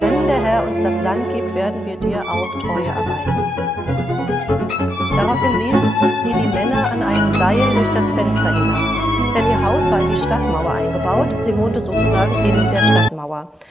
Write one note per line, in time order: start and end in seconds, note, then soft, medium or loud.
0.00 0.74 C#2 medium
0.00 0.30 G#3 medium
0.00 0.10 E4 loud
0.00 0.31 C#5 medium
0.00 0.31 F#5 medium
0.00 0.32 A5 medium
0.11 0.31 F#4 medium
0.30 0.74 F3 medium
0.30 0.39 G#4 medium
0.30 0.73 B4 medium
0.30 0.52 F5 medium
0.30 0.73 G#5 medium
0.53 0.72 F4 medium
0.53 0.74 D5 medium
0.72 1.79 F#2 medium
0.72 1.78 A3 medium
0.72 1.16 F4 medium
0.72 1.14 A4 medium
0.72 1.14 C#5 medium
0.72 1.16 A5 medium
1.15 1.81 F#4 medium
1.15 1.80 A4 medium
1.15 1.79 C#5 medium
1.15 1.80 A5 medium
2.01 2.06 F#1 medium
2.01 2.06 F#2 medium
2.01 2.06 A3 medium
2.01 2.06 A4 medium
2.12 2.16 F#2 medium
2.12 2.17 F#3 soft
2.12 2.17 F#4 soft
2.22 2.41 D6 medium
2.22 2.42 D6 medium
2.33 2.37 F#2 medium
2.33 2.37 A3 medium
2.33 2.37 A4 medium
2.42 2.50 C#6 medium
2.42 2.65 C#6 medium
2.54 2.58 F#2 medium
2.54 2.58 C#3 medium
2.54 2.58 C#4 medium
2.62 2.68 F#1 medium
2.62 2.68 F#2 medium
2.62 2.68 A3 medium
2.62 2.68 A4 medium
2.62 2.84 B5 medium
2.62 2.85 B5 medium
2.74 2.79 F#2 medium
2.74 2.79 F#3 medium
2.74 2.79 F#4 medium
2.83 2.89 F#1 medium
2.83 2.89 F#2 medium
2.83 2.90 C#3 medium
2.83 2.90 C#4 medium
2.83 3.25 A5 medium
2.83 3.26 A5 medium
2.95 2.99 F#2 medium
2.95 3.00 A3 medium
2.95 3.00 A4 medium
3.05 3.09 F#1 medium
3.05 3.09 F#2 medium
3.05 3.10 F#3 medium
3.05 3.11 F#4 medium
3.25 3.30 F1 medium
3.25 3.30 F2 medium
3.25 3.30 C#4 medium
3.25 3.31 B4 medium
3.25 3.88 G#5 loud
3.25 3.88 G#5 medium
3.36 3.41 F2 medium
3.36 3.41 B3 medium
3.36 3.41 G#4 medium
3.57 3.61 F2 medium
3.57 3.61 C#4 medium
3.57 3.61 B4 medium
3.77 3.82 F2 medium
3.77 3.81 G#3 medium
3.77 3.81 F4 medium
3.87 3.91 F1 medium
3.87 3.92 F2 medium
3.87 3.91 C#4 medium
3.87 3.91 B4 medium
3.87 4.07 F5 medium
3.87 4.08 F5 medium
3.98 4.02 F2 medium
3.98 4.02 B3 medium
3.98 4.02 G#4 medium
4.07 4.12 F1 medium
4.07 4.12 F2 medium
4.07 4.12 G#3 medium
4.07 4.12 F4 medium
4.07 4.28 F#5 medium
4.07 4.29 F#5 loud
4.18 4.22 F2 medium
4.18 4.22 C#4 medium
4.18 4.22 B4 medium
4.27 4.33 F1 medium
4.27 4.33 F2 medium
4.27 4.32 B3 medium
4.27 4.32 G#4 medium
4.27 4.38 G#5 medium
4.27 4.39 G#5 loud
4.39 4.49 F5 medium
4.39 4.50 F5 medium
4.49 4.53 F#1 medium
4.49 4.53 F#2 medium
4.49 4.53 C#4 medium
4.49 4.53 A4 medium
4.59 4.64 F#2 medium
4.59 4.63 A3 medium
4.59 4.64 F#4 medium
4.69 4.77 E6 medium
4.69 4.79 E6 loud
4.79 4.84 F#2 medium
4.79 4.83 C#4 medium
4.79 4.84 A4 medium
4.91 5.11 D6 medium
4.91 5.11 D6 loud
5.00 5.05 F#2 medium
5.00 5.04 F#3 medium
5.00 5.04 C#4 medium
5.10 5.15 F#1 loud
5.10 5.15 F#2 medium
5.10 5.15 C#4 medium
5.10 5.15 A4 medium
5.10 5.19 C#6 medium
5.10 5.32 C#6 loud
5.21 5.26 F#2 medium
5.21 5.25 A3 medium
5.21 5.25 F#4 medium
5.30 5.35 F#1 medium
5.30 5.36 F#2 medium
5.30 5.36 F#3 medium
5.30 5.35 C#4 medium
5.30 5.71 B5 medium
5.30 5.71 B5 loud
5.41 5.46 F#2 medium
5.41 5.46 C#4 medium
5.41 5.45 A4 medium
5.51 5.55 F#1 medium
5.51 5.56 F#2 medium
5.51 5.56 A3 medium
5.51 5.56 F#4 medium
5.72 5.76 A1 loud
5.72 5.76 A2 medium
5.72 5.76 C#4 loud
5.72 5.76 F#4 loud
5.72 6.33 A5 loud
5.72 6.32 A5 loud
5.82 5.86 A2 medium
5.82 5.87 A3 medium
5.82 5.86 C#4 medium
6.02 6.06 A2 loud
6.02 6.07 C#4 medium
6.02 6.07 F#4 medium
6.22 6.27 A2 medium
6.22 6.28 F#3 medium
6.22 6.27 A3 medium
6.33 6.37 A1 loud
6.33 6.37 A2 loud
6.33 6.37 C#4 medium
6.33 6.37 F#4 medium
6.33 6.54 F#5 medium
6.33 6.53 F#5 loud
6.43 6.47 A2 medium
6.43 6.47 A3 medium
6.43 6.47 C#4 medium
6.53 6.57 A1 medium
6.53 6.57 A2 medium
6.53 6.57 F#3 medium
6.53 6.57 A3 medium
6.53 6.61 G#5 medium
6.53 6.74 G#5 loud
6.63 6.67 A2 loud
6.63 6.67 C#4 medium
6.63 6.67 F#4 medium
6.73 6.78 A1 medium
6.73 6.78 A2 medium
6.73 6.78 A3 medium
6.73 6.78 C#4 medium
6.73 6.84 A5 medium
6.73 6.84 A5 loud
6.84 6.94 F#5 medium
6.84 6.89 F#5 medium
6.93 8.12 G#1 medium
6.93 8.12 G#2 medium
6.93 7.32 C#4 medium
6.93 7.32 E4 medium
7.13 7.21 F#6 loud
7.13 7.23 F#6 loud
7.33 7.75 B3 medium
7.33 7.75 G#4 medium
7.33 7.41 E6 loud
7.33 7.42 E6 loud
7.55 7.75 D6 loud
7.75 7.95 E4 medium
7.75 8.16 F#4 medium
7.75 8.16 B5 medium
7.75 8.16 B5 loud
7.95 8.16 D4 medium
8.15 8.97 A1 medium
8.15 8.97 A2 medium
8.15 8.55 C#4 medium
8.15 8.95 E4 medium
8.36 8.44 F#6 loud
8.36 8.55 F#6 medium
8.56 8.96 C#4 medium
8.56 8.76 E6 medium
8.56 8.77 E6 loud
8.76 8.97 D6 medium
8.76 8.97 D6 loud
8.96 9.38 G#1 medium
8.96 9.38 G#2 medium
8.96 9.37 E4 medium
8.96 9.38 C#6 loud
8.96 9.38 C#6 medium
9.17 9.38 B3 medium
9.37 9.78 F#1 medium
9.37 9.79 F#2 medium
9.37 10.21 C#4 medium
9.37 10.21 F#4 medium
9.37 9.59 A5 loud
9.58 9.79 G#5 medium
9.79 10.21 E1 medium
9.79 10.21 E2 medium
9.79 9.87 A5 loud
9.79 10.00 A5 medium
10.00 10.04 C#6 loud
10.00 10.04 C#6 medium
10.09 10.20 A5 medium
10.09 10.16 A5 medium
10.21 10.63 D2 medium
10.21 10.64 D4 medium
10.21 10.64 B4 medium
10.21 10.29 G#5 medium
10.21 10.42 G#5 medium
10.42 10.64 F#5 medium
10.42 10.63 F#5 medium
10.63 11.48 E1 medium
10.63 11.02 E2 medium
10.63 11.48 C#4 medium
10.63 11.49 A4 medium
10.63 11.68 E5 medium
10.63 11.71 E5 medium
11.06 11.27 B2 medium
11.28 11.50 A2 medium
11.49 11.71 E1 medium
11.49 11.71 G#2 medium
11.49 11.72 B3 medium
11.49 11.72 G#4 medium
11.71 11.92 F#2 medium
11.91 12.29 A1 medium
11.91 12.29 A2 medium
11.91 12.02 A3 medium
11.91 12.02 E4 medium
11.91 12.11 E5 loud
11.91 12.12 E6 loud
12.03 12.13 C#4 medium
12.03 12.13 A4 medium
12.12 12.24 A3 medium
12.12 12.24 E4 medium
12.12 12.23 D5 medium
12.12 12.23 D6 loud
12.24 12.34 C#4 medium
12.24 12.34 A4 medium
12.24 12.34 C#5 medium
12.24 12.35 C#6 loud
12.33 12.71 A1 medium
12.33 12.71 A2 medium
12.33 12.44 A3 medium
12.33 12.44 E4 medium
12.33 12.54 E5 loud
12.33 12.55 E6 loud
12.44 12.55 C#4 medium
12.44 12.55 A4 medium
12.54 12.65 A3 medium
12.54 12.65 E4 medium
12.54 12.75 F#5 loud
12.54 12.62 F#6 loud
12.65 12.76 C#4 medium
12.65 12.76 A4 medium
12.75 13.09 A1 medium
12.75 13.09 A2 loud
12.75 12.85 A3 medium
12.75 12.85 E4 medium
12.75 12.96 G#5 loud
12.75 12.96 G#6 loud
12.86 12.96 C#4 medium
12.86 12.96 A4 medium
12.96 13.07 A3 medium
12.96 13.07 E4 medium
12.96 13.09 A5 loud
12.96 13.09 A6 loud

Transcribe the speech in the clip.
Wenn der Herr uns das Land gibt, werden wir dir auch Treue erweisen. Daraufhin ließ sie die Männer an einem Seil durch das Fenster hinab. Denn ihr Haus war in die Stadtmauer eingebaut. Sie wohnte sozusagen in der Stadtmauer.